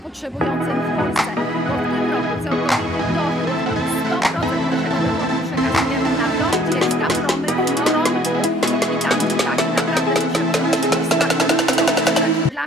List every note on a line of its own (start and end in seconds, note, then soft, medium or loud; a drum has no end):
0.39 0.95 E3 medium
0.39 0.96 G#3 medium
0.39 0.96 B3 medium
0.39 0.58 B3 medium
0.39 0.97 D#4 medium
0.39 0.58 E4 medium
0.39 0.58 G#4 medium
0.39 0.58 D#5 medium
0.39 0.58 G#5 medium
0.43 0.97 F#4 medium
0.60 0.68 B3 medium
0.60 0.68 E4 medium
0.60 0.68 G#4 medium
0.60 0.68 D#5 medium
0.60 0.68 F#5 medium
0.70 0.96 B3 medium
0.70 0.96 E4 medium
0.70 0.96 G#4 medium
0.70 0.96 D#5 medium
0.70 0.96 G#5 loud
0.96 1.52 E3 medium
0.96 1.53 G#3 medium
0.96 1.53 B3 medium
0.96 1.08 B3 medium
0.96 1.54 D#4 medium
0.96 1.08 E4 medium
0.96 1.08 G#4 medium
0.96 1.08 D#5 medium
0.96 1.08 F#5 medium
1.01 1.55 F#4 medium
1.17 clap loud
1.37 1.63 B3 medium
1.37 1.63 E4 medium
1.37 1.63 G#4 medium
1.37 1.63 D#5 medium
1.37 1.63 B5 loud
1.55 1.91 E3 medium
1.55 1.92 G#3 medium
1.55 1.92 B3 medium
1.55 1.92 D#4 medium
1.55 1.92 G#4 medium
1.65 1.82 B3 medium
1.65 1.82 E4 medium
1.65 1.82 G#4 medium
1.65 1.82 D#5 medium
1.65 1.82 F#5 medium
1.85 2.11 B3 medium
1.85 2.11 E4 medium
1.85 2.11 G#4 medium
1.85 2.11 D#5 medium
1.85 2.11 G#5 medium
1.92 2.48 E3 medium
1.92 2.49 G#3 medium
1.92 2.49 B3 medium
1.92 2.50 D#4 medium
1.92 2.50 G#4 medium
2.13 2.20 B3 medium
2.13 2.20 E4 medium
2.13 2.20 G#4 medium
2.13 2.20 D#5 medium
2.13 2.20 G#5 medium
2.23 2.32 B3 medium
2.23 2.32 E4 medium
2.23 2.32 G#4 medium
2.23 2.32 D#5 medium
2.23 2.32 G#5 medium
2.49 3.05 E3 medium
2.49 3.06 G#3 medium
2.49 2.97 B3 medium
2.49 3.06 B3 medium
2.49 2.97 E4 medium
2.49 2.97 G#4 medium
2.49 3.07 G#4 medium
2.49 2.97 D#5 medium
2.49 3.07 D#5 medium
2.49 2.97 C#6 medium
2.70 clap loud
2.99 3.16 B3 medium
2.99 3.16 E4 medium
2.99 3.16 G#4 medium
2.99 3.16 D#5 medium
2.99 3.16 G#5 loud
3.08 3.44 E3 medium
3.08 3.44 G#3 medium
3.08 3.45 B3 medium
3.08 3.45 D#4 medium
3.08 3.45 F#4 medium
3.18 3.45 B3 medium
3.18 3.45 E4 medium
3.18 3.45 G#4 medium
3.18 3.45 D#5 medium
3.18 3.45 G#5 medium
3.45 4.01 E3 medium
3.45 4.01 A3 medium
3.45 3.64 C4 medium
3.45 4.02 C4 medium
3.45 3.64 E4 medium
3.45 4.02 E4 medium
3.45 3.64 A4 medium
3.45 4.03 A4 medium
3.45 3.64 E5 medium
3.45 3.64 A5 medium
3.45 riser medium
3.66 3.73 C4 medium
3.66 3.73 E4 medium
3.66 3.73 A4 medium
3.66 3.73 E5 medium
3.66 3.73 F#5 loud
3.76 4.02 C4 medium
3.76 4.02 E4 medium
3.76 4.02 A4 medium
3.76 4.02 E5 medium
3.76 4.02 A5 loud
4.02 4.58 E3 medium
4.02 4.59 A3 medium
4.02 4.59 C4 medium
4.02 4.14 C4 medium
4.02 4.14 E4 medium
4.02 4.60 E4 medium
4.02 4.14 A4 medium
4.02 4.60 A4 medium
4.02 4.14 E5 medium
4.02 4.14 F#5 loud
4.23 clap loud
4.42 4.69 C4 medium
4.42 4.69 E4 medium
4.42 4.69 A4 medium
4.42 4.69 E5 medium
4.42 4.69 B5 loud
4.61 4.97 E3 medium
4.61 4.97 A3 medium
4.61 4.97 C4 medium
4.61 4.98 E4 medium
4.61 4.98 B4 medium
4.71 4.88 C4 medium
4.71 4.88 E4 medium
4.71 4.88 A4 medium
4.71 4.88 E5 medium
4.71 4.88 F#5 medium
4.90 5.17 C4 medium
4.90 5.17 E4 medium
4.90 5.17 A4 medium
4.90 5.17 E5 medium
4.90 5.17 A5 medium
4.98 5.54 E3 medium
4.98 5.54 A3 medium
4.98 5.55 C4 medium
4.98 5.55 E4 medium
5.02 5.56 B4 medium
5.19 5.26 C4 medium
5.19 5.26 E4 medium
5.19 5.26 A4 medium
5.19 5.26 E5 medium
5.19 5.26 A5 medium
5.29 5.38 C4 medium
5.29 5.38 E4 medium
5.29 5.38 A4 medium
5.29 5.38 E5 medium
5.29 5.38 A5 loud
5.55 6.11 E3 medium
5.55 6.12 A3 medium
5.55 6.03 C4 medium
5.55 6.12 C4 medium
5.55 6.03 E4 medium
5.55 6.13 E4 medium
5.55 6.03 A4 medium
5.55 6.03 E5 medium
5.55 6.03 C6 medium
5.76 clap loud
6.05 6.22 C4 medium
6.05 6.22 E4 medium
6.05 6.22 A4 medium
6.05 6.22 E5 medium
6.05 6.22 A5 loud
6.24 6.50 C4 medium
6.24 6.50 E4 medium
6.24 6.50 A4 medium
6.24 6.50 E5 medium
6.24 6.50 A5 medium
6.51 7.07 E3 medium
6.51 7.07 G#3 medium
6.51 7.08 B3 medium
6.51 6.69 B3 medium
6.51 7.08 D#4 medium
6.51 6.70 E4 medium
6.51 6.78 F#4 medium
6.51 7.09 F#4 medium
6.51 6.69 G#4 medium
6.51 6.69 D#5 medium
6.51 6.78 F#5 loud
6.51 6.69 G#5 medium
6.51 snare soft
6.51 closed hi-hat medium
6.51 riser medium
6.72 6.79 B3 medium
6.72 6.79 E4 medium
6.72 6.79 G#4 medium
6.72 6.79 D#5 medium
6.72 6.79 F#5 loud
6.72 closed hi-hat medium
6.81 7.08 B3 medium
6.81 7.08 E4 medium
6.81 6.99 F#4 medium
6.81 7.08 G#4 medium
6.81 7.08 D#5 medium
6.81 6.98 F#5 medium
6.81 7.08 G#5 loud
6.81 snare soft
6.91 closed hi-hat medium
7.00 7.26 G#4 medium
7.00 7.26 G#5 medium
7.08 7.64 E3 medium
7.08 7.64 G#3 medium
7.08 7.20 B3 medium
7.08 7.65 B3 medium
7.08 7.66 D#4 medium
7.08 7.20 E4 medium
7.08 7.20 G#4 medium
7.08 7.20 D#5 medium
7.08 7.20 F#5 loud
7.08 snare medium
7.08 closed hi-hat soft
7.12 7.66 F#4 medium
7.12 closed hi-hat medium
7.29 snare soft
7.29 closed hi-hat medium
7.48 7.74 B3 medium
7.48 7.75 E4 medium
7.48 7.75 G#4 medium
7.48 7.75 D#5 medium
7.48 7.75 B5 loud
7.48 closed hi-hat medium
7.58 7.84 F#4 medium
7.58 7.84 F#5 medium
7.67 8.02 E3 medium
7.67 8.03 G#3 medium
7.67 8.03 B3 medium
7.67 8.04 D#4 medium
7.67 8.04 G#4 medium
7.67 closed hi-hat medium
7.77 7.94 B3 medium
7.77 7.94 E4 medium
7.77 7.94 G#4 medium
7.77 7.94 D#5 medium
7.77 7.94 F#5 medium
7.77 closed hi-hat medium
7.86 8.12 D#4 medium
7.86 8.12 D#5 medium
7.86 snare medium
7.86 closed hi-hat medium
7.96 8.22 B3 medium
7.96 8.22 E4 medium
7.96 8.22 G#4 medium
7.96 8.22 D#5 medium
7.96 8.22 G#5 medium
8.03 8.60 E3 medium
8.03 8.60 G#3 medium
8.03 8.60 B3 medium
8.03 8.61 D#4 medium
8.03 8.61 G#4 loud
8.03 snare medium
8.03 closed hi-hat medium
8.15 8.41 F#4 medium
8.15 8.41 F#5 medium
8.25 8.32 B3 medium
8.25 8.32 E4 medium
8.25 8.32 G#4 medium
8.25 8.32 D#5 medium
8.25 8.32 G#5 medium
8.25 closed hi-hat medium
8.34 8.44 B3 medium
8.34 8.44 E4 medium
8.34 8.44 G#4 medium
8.34 8.44 D#5 medium
8.34 8.44 G#5 loud
8.44 8.70 E4 medium
8.44 8.70 E5 medium
8.44 closed hi-hat medium
8.61 9.17 E3 medium
8.61 9.17 G#3 medium
8.61 9.08 B3 medium
8.61 9.18 B3 medium
8.61 9.08 E4 medium
8.61 9.08 G#4 medium
8.61 9.19 G#4 medium
8.61 9.08 D#5 medium
8.61 9.18 D#5 medium
8.61 9.08 C#6 medium
8.61 snare medium
8.61 closed hi-hat medium
8.67 closed hi-hat medium
8.73 8.98 E4 medium
8.73 8.98 E5 medium
8.82 snare medium
8.82 closed hi-hat medium
9.01 closed hi-hat medium
9.11 9.27 B3 loud
9.11 9.27 E4 medium
9.11 9.27 G#4 medium
9.11 9.27 D#5 medium
9.11 9.27 G#5 loud
9.11 snare medium
9.19 9.55 E3 medium
9.19 9.56 G#3 medium
9.19 9.56 B3 medium
9.19 9.56 D#4 medium
9.19 9.57 F#4 medium
9.19 closed hi-hat medium
9.30 9.56 B3 medium
9.30 9.56 E4 medium
9.30 9.56 G#4 medium
9.30 9.56 D#5 medium
9.30 9.56 G#5 loud
9.30 closed hi-hat medium
9.39 snare medium
9.39 closed hi-hat medium
9.56 10.12 E3 medium
9.56 10.13 A3 medium
9.56 10.13 C4 medium
9.56 9.75 C4 medium
9.56 9.75 E4 medium
9.56 9.84 E4 medium
9.56 10.14 E4 medium
9.56 9.75 A4 medium
9.56 10.14 A4 medium
9.56 9.75 E5 medium
9.56 9.84 E5 loud
9.56 9.75 A5 medium
9.56 snare medium
9.56 closed hi-hat medium
9.77 9.85 C4 medium
9.77 9.85 E4 medium
9.77 9.85 A4 medium
9.77 9.85 E5 medium
9.77 9.85 F#5 loud
9.77 snare medium
9.77 closed hi-hat medium
9.87 10.13 C4 medium
9.87 10.13 E4 medium
9.87 10.04 E4 medium
9.87 10.13 A4 medium
9.87 10.13 E5 medium
9.87 10.04 E5 medium
9.87 10.13 A5 loud
9.97 snare medium
9.97 closed hi-hat medium
10.07 10.32 G#4 medium
10.07 10.32 G#5 loud
10.13 10.32 E3 medium
10.13 10.33 A3 medium
10.13 10.33 C4 medium
10.13 10.26 C4 medium
10.13 10.26 E4 medium
10.13 10.34 E4 medium
10.13 10.26 A4 medium
10.13 10.34 A4 medium
10.13 10.26 E5 medium
10.13 10.26 F#5 medium
10.13 snare medium
10.13 closed hi-hat medium
10.21 closed hi-hat medium
10.33 10.89 E3 medium
10.33 10.89 A3 medium
10.33 10.52 C4 medium
10.33 10.90 C4 medium
10.33 10.52 E4 medium
10.33 10.61 E4 medium
10.33 10.90 E4 medium
10.33 10.52 A4 medium
10.33 10.52 E5 medium
10.33 10.61 E5 medium
10.33 10.52 A5 medium
10.33 snare medium
10.33 closed hi-hat medium
10.37 10.91 A4 medium
10.54 10.61 C4 medium
10.54 10.61 E4 medium
10.54 10.61 A4 medium
10.54 10.61 E5 medium
10.54 10.61 F#5 loud
10.54 snare medium
10.54 closed hi-hat medium
10.63 10.90 C4 loud
10.63 10.90 E4 medium
10.63 10.81 E4 medium
10.63 10.90 A4 medium
10.63 10.90 E5 medium
10.63 10.81 E5 medium
10.63 10.90 A5 loud
10.73 snare medium
10.73 closed hi-hat medium
10.83 11.08 G#4 medium
10.83 11.08 G#5 medium
10.83 closed hi-hat medium
10.90 11.08 E3 medium
10.90 11.09 A3 medium
10.90 11.02 C4 medium
10.90 11.10 C4 medium
10.90 11.02 E4 medium
10.90 11.10 E4 medium
10.90 11.02 A4 medium
10.90 11.11 A4 medium
10.90 11.02 E5 medium
10.90 11.02 F#5 medium
10.90 snare medium
10.90 closed hi-hat medium
11.09 11.46 E3 medium
11.09 11.47 A3 medium
11.09 11.48 C4 medium
11.09 11.28 C4 medium
11.09 11.28 E4 medium
11.09 11.37 E4 medium
11.09 11.48 E4 medium
11.09 11.28 A4 medium
11.09 11.49 A4 loud
11.09 11.28 E5 medium
11.09 11.37 E5 loud
11.09 11.28 A5 medium
11.09 snare medium
11.09 closed hi-hat medium
11.21 snare medium
11.30 11.38 C4 medium
11.30 11.38 E4 medium
11.30 11.38 A4 medium
11.30 11.38 E5 medium
11.30 11.38 F#5 loud
11.30 snare medium
11.30 closed hi-hat medium
11.40 11.48 C4 loud
11.40 11.48 E4 medium
11.40 11.48 A4 medium
11.40 11.48 E5 medium
11.40 11.48 A5 loud
11.40 snare medium
11.47 11.84 E3 medium
11.47 11.85 A3 medium
11.47 11.86 C4 medium
11.47 11.66 C4 medium
11.47 11.75 E4 medium
11.47 11.66 E4 medium
11.47 11.86 E4 medium
11.47 11.66 A4 medium
11.47 11.87 A4 medium
11.47 11.75 E5 loud
11.47 11.66 E5 medium
11.47 11.66 A5 medium
11.47 snare medium
11.47 closed hi-hat medium
11.59 snare medium
11.68 11.76 C4 medium
11.68 11.76 E4 medium
11.68 11.76 A4 medium
11.68 11.76 E5 medium
11.68 11.76 F#5 loud
11.68 snare loud
11.68 closed hi-hat medium
11.73 closed hi-hat medium
11.78 11.86 C4 loud
11.78 11.86 E4 medium
11.78 11.86 A4 medium
11.78 11.86 E5 medium
11.78 11.86 A5 loud
11.78 snare medium
11.86 12.03 E3 medium
11.86 12.05 A3 medium
11.86 12.05 C4 medium
11.86 12.04 C4 medium
11.86 12.04 E4 medium
11.86 12.05 E4 medium
11.86 12.06 E4 medium
11.86 12.04 A4 medium
11.86 12.06 A4 medium
11.86 12.04 E5 medium
11.86 12.05 E5 loud
11.86 12.04 A5 medium
11.86 snare loud
11.86 closed hi-hat medium
11.97 snare medium
12.05 12.23 E3 loud
12.05 12.24 A3 medium
12.05 12.24 C4 medium
12.05 12.24 E4 medium
12.05 12.25 E4 medium
12.05 12.24 A4 medium
12.05 12.24 E5 medium
12.05 12.24 E5 loud
12.05 12.24 A5 medium
12.05 snare loud
12.05 closed hi-hat medium
12.09 12.25 A4 loud
12.16 snare medium
12.45 high tom medium